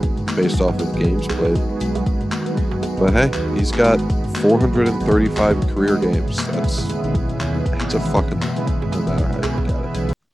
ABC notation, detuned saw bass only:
X:1
M:4/4
L:1/16
Q:"Swing 16ths" 1/4=118
K:G#m
V:1 name="Detuned saw bass" clef=bass
G,,, z6 G,,,3 z4 B,,,2 | G,,, z6 G,,,3 D,,2 F,,, G,,,3 | G,,, z6 G,,,3 F,,, D,, G,,, z3 | G,,, z6 G,,,3 D,,2 F,,, G,,,3 |
G,,, z6 G,,,3 z4 B,,,2 |]